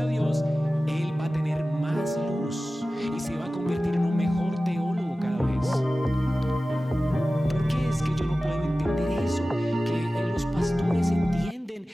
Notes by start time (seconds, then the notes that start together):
Already playing: C3 A#3 C4 D#4 C5 D#5
0.01 D#4
0.19 D#3 A#3 D#4 G4
0.24 D5
0.44 D#3
0.65 D5
1.09 D#3
1.30 D#3
1.51 D#5
1.74 D4
1.92 D3 A#3 F4 G#4
1.97 D5
2.16 A#3
2.38 D4
2.82 A#3
3.03 A#3
3.25 D5
3.46 D4
3.65 F3 G#3 F4 G4 G5
3.70 G#4
3.89 F3
4.11 G#3
4.54 F3
4.76 F3
4.97 F5
5.18 G#3
5.38 C2 C3 A#3 C4 D#4 A#4 D#5 C6
5.43 C5
5.62 G3 C4
5.73 C3
5.83 D#4
6.05 C2
6.27 C4
6.48 C4
6.69 C3 A#3 D#4 C5 D#5
6.91 A#1 D#4
7.10 A#2 D#3 A#3 D#4 G4 D6
7.15 D5
7.34 D#3
7.45 D#1
7.56 D5
7.78 D#1
8.00 D#3
8.21 G1 D#3
8.41 D#5
8.53 A#1
8.64 D4
8.69 G1
8.83 A#1 A#3 F4 G#4 D5 A#5
8.88 D5
9.07 A#3
9.18 F2
9.29 D4
9.50 A#2
9.72 A#3
9.93 A#3
10.15 D5
10.37 F1 D4
10.56 F3 F4 G4 F5 G5
10.61 G#4
10.80 C3 F3
10.91 F2
11.02 G#3
11.23 F1
11.44 F3